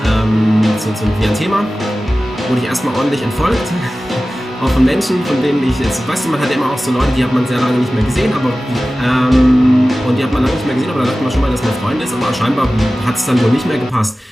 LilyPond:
<<
  \new Staff \with { instrumentName = "Distorted electric guitar" } { \clef bass \time 4/4 \key b \lydian \tempo 4 = 104 <gis, dis gis>8 <gis, dis gis>16 <dis gis>16 <gis, dis gis>8 <gis, dis gis>16 <dis gis>8 <dis gis>16 <gis, dis gis>8 <gis, dis gis>16 <dis gis>16 <b, fis b>16 <fis b>16 | <b, fis b>8 <b, fis b>16 <fis b>16 <b, fis b>8 <b, fis b>16 <fis b>8 <fis b>16 <b, fis b>8 <b, fis b>16 <fis b>16 <b, fis b>16 <fis b>16 | <b, fis b>8 <b, fis b>16 <fis b>16 <b, fis b>8 <b, fis b>16 <fis b>8 <fis b>16 <b, fis b>8 <b, fis b>16 <fis b>16 <b, fis b>16 <fis b>16 | <cis gis cis'>8 <cis gis cis'>16 <gis cis'>16 <cis gis cis'>8 <cis gis cis'>16 <gis cis'>8 <gis cis'>16 <cis gis cis'>8 <cis gis cis'>16 <gis cis'>16 <cis gis cis'>16 <gis cis'>16 |
<gis, dis gis>8 <gis, dis gis>16 <dis gis>16 <gis, dis gis>8 <gis, dis gis>16 <dis gis>8 <dis gis>16 <gis, dis gis>8 <gis, dis gis>16 <dis gis>16 <b, fis b>16 <fis b>16 | <b, fis b>8 <b, fis b>16 <fis b>16 <b, fis b>8 <b, fis b>16 <fis b>8 <fis b>16 <b, fis b>8 <b, fis b>16 <fis b>16 <b, fis b>16 <fis b>16 | }
  \new DrumStaff \with { instrumentName = "Drums" } \drummode { \time 4/4 <cymc bd sn>4 <cymc sn>8. bd16 <cymc bd sn>4 <cymc sn>8 bd8 | <cymc sn>4 <cymc sn>8. bd16 <cymc bd sn>4 <cymc sn>4 | <cymc bd sn>4 <cymc sn>8. bd16 <cymc bd sn>4 <cymc sn>4 | <cymc bd sn>4 <cymc sn>8. bd16 <cymc bd sn>4 <cymc sn>4 |
<cymc bd sn>4 <cymc sn>8. bd16 <cymc bd sn>4 <cymc sn>8 bd8 | <cymc sn>4 <cymc sn>8. bd16 <cymc bd sn>4 <cymc sn>4 | }
>>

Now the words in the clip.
ähm, zu, zu einem queeren Thema, wurde ich erstmal ordentlich entfolgt. auch von Menschen, von denen ich jetzt, weißt du, man hat ja immer auch so Leute, die hat man sehr lange nicht mehr gesehen, aber ähm, und die hat man lange nicht mehr gesehen, aber da dachte man schon mal, dass man Freund ist, aber scheinbar hat es dann wohl nicht mehr gepasst.